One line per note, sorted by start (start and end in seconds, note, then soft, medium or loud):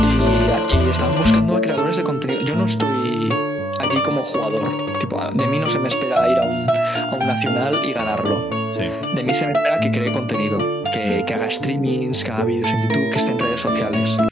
0.00 0.49 A1 medium
0.00 0.08 F3 soft
0.00 0.44 A3 medium
0.00 0.10 D4 medium
0.09 0.16 F3 medium
0.09 0.17 D4 medium
0.19 0.23 F3 soft
0.19 0.25 D4 medium
0.19 0.45 E4 medium
0.19 0.45 A4 soft
0.19 0.45 C#5 medium
0.24 0.31 F3 medium
0.24 0.32 D4 medium
0.32 0.38 F3 soft
0.32 0.40 D4 medium
0.39 0.46 F3 soft
0.39 0.47 D4 medium
0.46 0.53 F3 soft
0.46 0.55 D4 medium
0.46 0.88 E4 soft
0.46 0.88 A4 soft
0.46 0.88 C#5 medium
0.54 0.60 F3 soft
0.54 0.63 D4 medium
0.61 0.67 F3 soft
0.61 0.70 D4 soft
0.68 1.09 E2 loud
0.68 1.22 E3 medium
0.68 0.74 F3 soft
0.68 0.78 D4 soft
0.76 0.83 F3 soft
0.80 0.85 D4 soft
0.85 0.91 F3 soft
0.85 0.92 D4 medium
0.92 0.98 F3 soft
0.92 1.00 D4 soft
0.98 1.04 F3 medium
0.98 1.40 E4 soft
0.98 1.40 A4 soft
0.98 1.40 C#5 soft
1.02 1.11 F3 soft
1.02 1.08 D4 soft
1.09 1.20 F3 medium
1.09 1.15 D4 soft
1.16 1.23 D4 medium
1.21 1.43 A1 medium
1.21 1.28 F3 soft
1.21 1.75 A3 medium
1.21 1.30 D4 medium
1.30 1.37 F3 medium
1.30 1.37 D4 medium
1.51 1.71 E4 medium
1.51 1.71 A4 medium
1.51 1.72 C#5 medium
1.69 1.76 A#4 medium
1.76 2.27 D3 soft
1.76 2.25 A4 medium
2.03 2.26 D4 soft
2.03 2.27 F4 soft
2.03 2.45 A4 soft
2.28 2.69 D4 soft
2.28 2.70 F4 soft
2.28 2.77 A#4 medium
2.53 3.04 A2 medium
2.79 3.21 D4 soft
2.79 3.21 F4 soft
2.79 3.28 A4 medium
2.79 3.22 A4 soft
3.06 3.56 D3 soft
3.30 3.52 D4 soft
3.30 3.53 F4 soft
3.30 3.53 A4 soft
3.30 3.80 C#5 medium
3.58 4.08 G2 soft
3.83 4.08 D4 soft
3.83 4.08 G4 soft
3.83 4.09 A#4 soft
3.83 3.90 D5 medium
3.90 3.96 C#5 medium
3.96 4.34 D5 medium
4.10 4.51 D4 soft
4.10 4.51 G4 soft
4.10 4.52 A#4 soft
4.34 4.86 D3 medium
4.34 4.42 C#5 medium
4.43 4.49 C#5 soft
4.50 4.56 C#5 soft
4.57 5.03 D4 soft
4.57 4.63 C#5 soft
4.61 5.03 G4 soft
4.61 5.03 A#4 soft
4.61 4.72 C#5 soft
4.73 4.78 C#5 soft
4.79 4.86 C#5 medium
4.87 5.38 G2 medium
4.87 4.93 C#5 soft
4.94 5.02 C#5 medium
5.13 5.34 D4 soft
5.13 5.34 G4 soft
5.13 5.35 A#4 medium
5.39 5.90 A#2 medium
5.39 5.65 C#5 medium
5.65 5.90 D4 soft
5.65 5.90 F4 soft
5.65 5.90 A#4 soft
5.65 5.90 D5 medium
5.91 6.33 D4 soft
5.91 6.33 F4 soft
5.91 6.33 A#4 soft
5.91 6.16 C#5 medium
6.16 6.68 F2 medium
6.16 6.42 E5 medium
6.42 6.85 D4 soft
6.42 6.85 F4 soft
6.42 6.86 A#4 soft
6.42 6.68 F5 medium
6.68 7.20 A#2 medium
6.68 6.93 E5 medium
6.95 7.16 D4 soft
6.95 7.16 F4 soft
6.95 7.16 A#4 soft
6.95 7.20 F5 medium
7.20 7.72 A2 medium
7.20 7.45 G5 medium
7.46 7.71 C#4 soft
7.46 7.71 E4 soft
7.46 7.72 A4 soft
7.46 7.71 F5 medium
7.72 8.14 C#4 soft
7.72 8.14 E4 soft
7.72 8.14 A4 soft
7.72 7.99 D5 medium
7.98 8.49 E2 medium
7.98 8.23 C#5 medium
8.23 8.65 C#4 soft
8.23 8.66 E4 soft
8.23 8.66 A4 soft
8.23 8.49 D5 medium
8.49 9.00 A2 medium
8.49 9.02 C#5 medium
8.75 8.97 C#4 soft
8.75 8.97 E4 soft
8.75 8.97 A4 soft
9.01 9.52 D3 medium
9.01 9.27 D5 medium
9.26 9.51 D4 soft
9.26 9.52 F4 soft
9.26 9.53 A4 soft
9.26 9.53 F5 medium
9.53 9.94 D4 soft
9.53 9.95 F4 soft
9.53 9.95 A4 soft
9.53 10.02 E5 medium
9.78 10.29 A2 medium
10.04 10.46 D4 soft
10.04 10.46 F4 soft
10.04 10.46 A4 soft
10.04 10.30 D5 medium
10.31 10.81 D3 medium
10.31 10.57 C#5 medium
10.56 10.77 D4 medium
10.56 10.77 F4 soft
10.56 10.78 A4 medium
10.56 10.85 D5 medium
10.83 11.33 G2 soft
10.83 12.35 F5 medium
11.08 11.33 B3 soft
11.08 11.33 G4 soft
11.08 11.33 A4 soft
11.34 11.76 B3 soft
11.34 11.76 G4 soft
11.34 11.76 A4 soft
11.60 12.10 D3 medium
11.85 12.27 B3 soft
11.85 12.27 G4 soft
11.85 12.27 A4 soft
12.12 12.62 G2 medium
12.37 12.58 B3 soft
12.37 12.58 G4 soft
12.37 12.58 A4 medium
12.63 13.13 A2 medium
12.63 12.90 A4 medium
12.89 13.14 A3 soft
12.89 13.14 C#4 soft
12.89 13.14 E4 soft
12.89 13.13 A#4 medium
13.15 13.56 A3 soft
13.15 13.56 C#4 soft
13.15 13.56 E4 soft
13.15 13.39 A4 medium
13.41 13.91 E2 medium
13.41 13.65 C#5 medium
13.67 14.07 A3 soft
13.67 14.08 C#4 soft
13.67 14.08 E4 soft
13.67 13.93 D5 medium
13.93 14.29 A2 medium
13.93 14.16 C#5 medium
14.19 14.29 A3 soft
14.19 14.29 C#4 soft
14.19 14.29 E4 medium
14.19 14.29 E5 medium